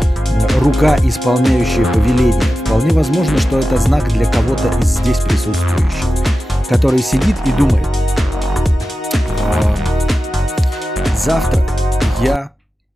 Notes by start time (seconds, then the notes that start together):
Already playing: F1 C4 F4 G#4 C5 F5 G#5
0.02 kick, closed hi-hat, cabasa
0.16 G#1, closed hi-hat, cabasa
0.26 closed hi-hat, open hi-hat
0.40 closed hi-hat, cabasa
0.49 G#1, kick, snare, closed hi-hat, cabasa
0.64 closed hi-hat, cabasa
0.74 closed hi-hat, open hi-hat
0.88 F1, cross-stick, closed hi-hat, cabasa
0.97 kick, closed hi-hat, cabasa
1.11 snare, closed hi-hat, cabasa
1.22 closed hi-hat, open hi-hat
1.36 closed hi-hat, cabasa
1.46 kick, snare, closed hi-hat, open hi-hat, cabasa
1.60 F1, closed hi-hat, cabasa
1.70 closed hi-hat, open hi-hat
1.84 F2, cabasa
1.93 F1 D#5, kick, closed hi-hat, cabasa
2.08 open hi-hat, cabasa
2.17 F1, closed hi-hat, open hi-hat
2.32 closed hi-hat, cabasa
2.42 kick, snare, closed hi-hat, cabasa
2.56 closed hi-hat, cabasa
2.65 G#1, snare, closed hi-hat, open hi-hat
2.80 closed hi-hat, cabasa
2.90 kick, closed hi-hat, cabasa
3.03 snare, closed hi-hat, cabasa
3.14 closed hi-hat, open hi-hat
3.28 G#1, closed hi-hat, cabasa
3.37 kick, snare, closed hi-hat, cabasa
3.52 F1, closed hi-hat, cabasa
3.62 closed hi-hat, open hi-hat
3.75 F1, closed hi-hat, cabasa
3.86 kick, closed hi-hat, cabasa
4.00 G#1, closed hi-hat, cabasa
4.10 closed hi-hat, open hi-hat
4.24 closed hi-hat, cabasa
4.34 G#1, kick, snare, closed hi-hat, cabasa
4.48 closed hi-hat, cabasa
4.58 closed hi-hat, open hi-hat
4.72 D#1, cross-stick, closed hi-hat, cabasa
4.82 kick, closed hi-hat, cabasa
4.96 F1, snare, closed hi-hat, cabasa
5.06 closed hi-hat, open hi-hat
5.20 closed hi-hat, cabasa
5.30 kick, snare, closed hi-hat, open hi-hat, cabasa
5.44 closed hi-hat, cabasa
5.54 F2, closed hi-hat, open hi-hat
5.68 cabasa
5.78 D#1 D#4 F#4 A#4 F#5, kick, closed hi-hat, cabasa
5.92 open hi-hat, cabasa
6.02 D#1, closed hi-hat, open hi-hat
6.16 closed hi-hat, cabasa
6.26 A#5, kick, snare, closed hi-hat, cabasa
6.40 D#5, closed hi-hat, cabasa
6.50 F#1, snare, closed hi-hat, open hi-hat
6.64 closed hi-hat, cabasa
6.74 kick, closed hi-hat, cabasa
6.88 snare, closed hi-hat, cabasa
6.98 closed hi-hat, open hi-hat
7.12 F#1, closed hi-hat, cabasa
7.22 kick, snare, closed hi-hat, cabasa
7.36 D#1, closed hi-hat, cabasa
7.46 closed hi-hat, open hi-hat
7.60 D#1, closed hi-hat, cabasa
7.69 kick, closed hi-hat, cabasa
7.84 F#1, closed hi-hat, cabasa
7.94 closed hi-hat, open hi-hat
8.08 closed hi-hat, cabasa
8.17 F#1, kick, snare, closed hi-hat, cabasa
8.32 closed hi-hat, cabasa
8.42 closed hi-hat, open hi-hat
8.56 D#1, cross-stick, closed hi-hat, cabasa
8.66 kick, closed hi-hat, cabasa
8.80 snare, closed hi-hat, cabasa
8.90 closed hi-hat, open hi-hat
9.03 closed hi-hat, cabasa
9.13 kick, snare, closed hi-hat, open hi-hat, cabasa
9.28 D#1, closed hi-hat, cabasa
9.37 closed hi-hat, open hi-hat
9.52 D#2, cabasa
9.62 D#1 C5, kick, closed hi-hat, cabasa
9.76 open hi-hat, cabasa
9.86 D#1, closed hi-hat, open hi-hat
10.00 closed hi-hat, cabasa
10.09 kick, snare, closed hi-hat, cabasa
10.24 closed hi-hat, cabasa
10.33 F#1, snare, closed hi-hat, open hi-hat
10.48 closed hi-hat, cabasa
10.58 kick, closed hi-hat, cabasa
10.72 snare, closed hi-hat, cabasa
10.82 closed hi-hat, open hi-hat
10.96 F#1, closed hi-hat, cabasa
11.05 kick, snare, closed hi-hat, cabasa
11.20 D#1, closed hi-hat, cabasa
11.30 closed hi-hat, open hi-hat
11.44 D#1, closed hi-hat, cabasa
11.54 kick, closed hi-hat, cabasa
11.68 F#1, cross-stick, open hi-hat, cabasa
11.78 closed hi-hat, open hi-hat
11.92 closed hi-hat, cabasa
12.02 F#1, kick, snare, closed hi-hat, cabasa
12.16 closed hi-hat, cabasa
12.26 closed hi-hat, open hi-hat